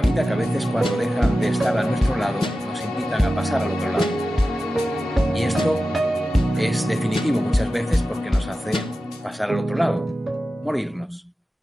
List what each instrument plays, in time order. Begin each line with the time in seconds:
Already playing: string section C#4
0.04 felt piano B2 D#3 F#3, string section D#3 B3 F#4, kick, closed hi-hat, shaker
0.23 shaker
0.43 closed hi-hat, shaker
0.63 shaker
0.81 felt piano B4, snare, closed hi-hat, shaker
1.02 shaker
1.22 felt piano B2 D#3 F#3, kick, closed hi-hat
1.42 closed hi-hat, shaker
1.60 felt piano C#5, closed hi-hat, shaker
1.82 shaker
2.01 kick, closed hi-hat
2.21 shaker
2.41 snare, closed hi-hat, shaker
2.60 shaker
2.80 closed hi-hat, shaker
3.00 shaker
3.19 felt piano F#2 D#3 A#3, string section A#3, kick, closed hi-hat, shaker
3.41 shaker
3.59 closed hi-hat, shaker
3.79 shaker
3.97 felt piano G#4, snare, closed hi-hat, shaker
4.19 shaker
4.38 kick, closed hi-hat
4.59 shaker
4.76 felt piano A#4, closed hi-hat, shaker
4.98 shaker
5.16 felt piano F#2 D#3 A#3 C#5, kick, closed hi-hat
5.38 closed hi-hat, shaker
5.55 felt piano D#5, snare, closed hi-hat, shaker
5.76 shaker
5.95 felt piano D#5, closed hi-hat, shaker
6.15 shaker
6.34 felt piano B2 D#3 F#3, string section B3, kick, closed hi-hat, shaker
6.55 shaker
6.74 closed hi-hat, shaker
6.95 shaker
7.13 snare, closed hi-hat, shaker
7.34 shaker
7.53 kick, closed hi-hat
7.74 shaker
7.93 kick, closed hi-hat, shaker
8.14 shaker
8.32 kick, closed hi-hat
8.52 shaker
8.72 snare, closed hi-hat, shaker
8.92 shaker
9.11 closed hi-hat, shaker
9.31 shaker
9.49 felt piano B2 D#3 G#3 G#4
9.88 felt piano B4
10.26 felt piano C#5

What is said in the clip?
vida que a veces cuando dejan de estar a nuestro lado nos invitan a pasar al otro lado. Y esto es definitivo muchas veces porque nos hace pasar al otro lado, morirnos.